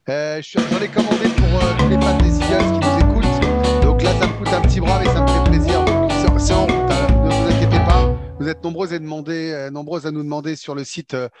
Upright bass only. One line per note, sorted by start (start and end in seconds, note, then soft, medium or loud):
1.38 1.57 B1 loud
1.61 1.79 A1 medium
1.79 2.14 D2 medium
2.20 2.54 E2 loud
2.61 2.95 F#2 medium
3.01 3.20 G1 loud
3.24 3.39 B1 medium
3.41 3.76 D2 medium
3.83 4.17 A1 loud
4.24 4.58 A1 medium
4.64 4.83 B1 loud
4.87 5.02 A1 medium
5.06 5.40 B1 loud
5.47 5.81 E2 loud
5.87 6.21 F#1 medium
6.28 6.53 G1 loud
6.51 6.66 D2 medium
6.69 7.03 B1 medium
7.09 7.43 A1 loud
7.50 7.84 A1 medium
7.90 8.11 B1 loud